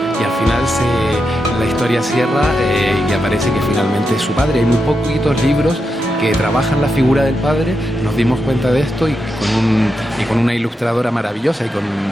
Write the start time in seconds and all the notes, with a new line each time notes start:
Already playing: E2 B2 E3 G#3 B3 E4
0.13 E3 G#3 B3 C#4 E4, closed hi-hat
0.45 E1 E2 B2 E3 G#3 B3 E4, kick, closed hi-hat
0.79 B2 E3 G#3 B3 E4, closed hi-hat
1.11 E3 G#3 B3 E4, closed hi-hat
1.44 E1 E2 B2 E3 G#3 B3 E4, cross-stick, closed hi-hat
1.77 E3 G#3 B3 E4, closed hi-hat
2.10 E3 G#3 B3 E4 F#4, closed hi-hat
2.42 F#1 F#2 C#3 F#3 A3 C#4 F#4, kick, closed hi-hat
2.75 C#3 F#3 A3 C#4 F#4, closed hi-hat
3.08 F#3 A3 C#4 E4 F#4, closed hi-hat
3.41 F#1 F#2 C#3 F#3 A3 C#4 F#4, closed hi-hat
3.73 F#3 A3 B3 C#4 F#4, closed hi-hat
4.06 F#3 A3 C#4 F#4, closed hi-hat
4.38 A1 A2 E3 A3 C#4 E4, kick, closed hi-hat
4.71 E3 A3 C#4 E4, closed hi-hat
5.04 E3 A3 C#4 E4, closed hi-hat
5.36 A1 A2 E3 A3 C#4 E4, closed hi-hat
5.69 E3 A3 C#4 E4, closed hi-hat
6.02 A3 C#4 E4, closed hi-hat
6.31 A1 A2 E3 A3 C#4 E4, kick, ride bell
6.37 E3 A3
6.44 C#4
6.48 E4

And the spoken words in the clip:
Y al final se, la historia cierra eh, y aparece que finalmente es su padre. Hay muy poquitos libros que trabajan la figura del padre. Nos dimos cuenta de esto y con, un, y con una ilustradora maravillosa y con